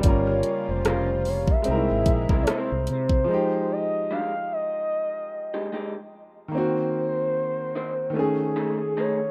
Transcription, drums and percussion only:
0.03 kick, closed hi-hat
0.27 cross-stick
0.43 closed hi-hat
0.85 cross-stick, closed hi-hat
1.25 open hi-hat
1.48 kick
1.64 closed hi-hat
2.06 kick, closed hi-hat
2.29 kick
2.47 cross-stick, closed hi-hat
2.87 closed hi-hat
3.09 kick

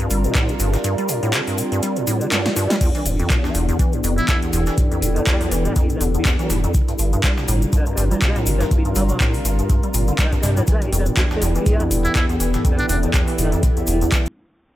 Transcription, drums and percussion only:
0.10 closed hi-hat, open hi-hat, cabasa
0.24 closed hi-hat, cabasa
0.35 kick, snare, clap, closed hi-hat, cabasa
0.49 closed hi-hat, cabasa
0.60 closed hi-hat, open hi-hat, cabasa
0.73 snare, closed hi-hat, cabasa
0.84 closed hi-hat, cabasa
0.98 closed hi-hat, cabasa
1.09 closed hi-hat, open hi-hat, cabasa
1.23 closed hi-hat, cabasa
1.33 snare, clap, closed hi-hat, cabasa
1.47 open hi-hat, cabasa
1.58 closed hi-hat, open hi-hat, cabasa
1.72 closed hi-hat, cabasa
1.83 closed hi-hat, cabasa
1.96 closed hi-hat, cabasa
2.07 closed hi-hat, open hi-hat, cabasa
2.21 closed hi-hat, cabasa
2.32 snare, clap, closed hi-hat, cabasa
2.46 snare, closed hi-hat, cabasa
2.56 snare, closed hi-hat, open hi-hat, cabasa
2.70 snare, closed hi-hat, cabasa
2.81 kick, closed hi-hat, crash, cabasa
2.95 closed hi-hat, cabasa
3.06 closed hi-hat, open hi-hat, cabasa
3.19 closed hi-hat, cabasa
3.30 kick, snare, clap, closed hi-hat, cabasa
3.44 snare, cabasa
3.55 closed hi-hat, open hi-hat, cabasa
3.69 closed hi-hat, cabasa
3.79 kick, closed hi-hat, cabasa
3.93 closed hi-hat, cabasa
4.04 closed hi-hat, open hi-hat, cabasa
4.18 closed hi-hat, cabasa
4.28 kick, snare, clap, closed hi-hat, cabasa
4.42 closed hi-hat, cabasa
4.53 closed hi-hat, open hi-hat, cabasa
4.66 snare, closed hi-hat, cabasa
4.78 kick, closed hi-hat, cabasa
4.92 closed hi-hat, cabasa
5.02 closed hi-hat, open hi-hat, cabasa
5.16 closed hi-hat, cabasa
5.27 kick, snare, clap, closed hi-hat, cabasa
5.41 open hi-hat, cabasa
5.51 closed hi-hat, open hi-hat, cabasa
5.65 closed hi-hat, cabasa
5.76 kick, closed hi-hat, cabasa
5.89 closed hi-hat, cabasa
6.01 closed hi-hat, open hi-hat, cabasa
6.14 closed hi-hat, cabasa
6.25 kick, snare, clap, closed hi-hat, cabasa
6.39 closed hi-hat, cabasa
6.50 snare, closed hi-hat, open hi-hat, cabasa
6.64 closed hi-hat, cabasa
6.74 kick, closed hi-hat, cabasa
6.88 closed hi-hat, cabasa
6.99 closed hi-hat, open hi-hat, cabasa
7.13 closed hi-hat, cabasa
7.24 kick, snare, clap, closed hi-hat, cabasa
7.37 snare, cabasa
7.48 closed hi-hat, open hi-hat, cabasa
7.62 closed hi-hat, cabasa
7.72 kick, closed hi-hat, cabasa
7.86 closed hi-hat, cabasa
7.97 closed hi-hat, open hi-hat, cabasa
8.11 closed hi-hat, cabasa
8.22 kick, snare, clap, closed hi-hat, cabasa
8.36 closed hi-hat, cabasa
8.46 closed hi-hat, open hi-hat, cabasa
8.60 snare, closed hi-hat, cabasa
8.71 kick, closed hi-hat, cabasa
8.85 closed hi-hat, cabasa
8.95 closed hi-hat, open hi-hat, cabasa
9.09 closed hi-hat, cabasa
9.20 kick, snare, clap, closed hi-hat, cabasa
9.33 open hi-hat, cabasa
9.45 closed hi-hat, open hi-hat, cabasa
9.59 closed hi-hat, cabasa
9.69 kick, closed hi-hat, cabasa
9.83 closed hi-hat, cabasa
9.94 closed hi-hat, open hi-hat, cabasa
10.08 closed hi-hat, cabasa
10.19 kick, snare, clap, closed hi-hat, cabasa
10.32 kick, closed hi-hat, cabasa
10.43 snare, closed hi-hat, open hi-hat, cabasa
10.57 closed hi-hat, cabasa
10.67 kick, closed hi-hat, cabasa
10.82 closed hi-hat, cabasa
10.92 closed hi-hat, open hi-hat, cabasa
11.06 closed hi-hat, cabasa
11.17 kick, snare, clap, closed hi-hat, cabasa
11.31 snare, cabasa
11.42 closed hi-hat, open hi-hat, cabasa
11.55 closed hi-hat, cabasa
11.66 kick, closed hi-hat, cabasa
11.80 closed hi-hat, cabasa
11.91 closed hi-hat, open hi-hat, cabasa
12.05 closed hi-hat, cabasa
12.16 kick, snare, clap, closed hi-hat, cabasa
12.29 closed hi-hat, cabasa
12.40 closed hi-hat, open hi-hat, cabasa
12.54 snare, closed hi-hat, cabasa
12.65 kick, closed hi-hat, cabasa
12.79 closed hi-hat, cabasa
12.89 closed hi-hat, open hi-hat, cabasa
13.03 closed hi-hat, cabasa
13.14 kick, snare, clap, closed hi-hat, cabasa
13.27 open hi-hat, cabasa
13.38 closed hi-hat, open hi-hat, cabasa
13.52 closed hi-hat, cabasa
13.63 kick, closed hi-hat, cabasa
13.77 closed hi-hat, cabasa
13.87 closed hi-hat, open hi-hat, cabasa
14.01 closed hi-hat, cabasa
14.12 kick, snare, clap, closed hi-hat, cabasa

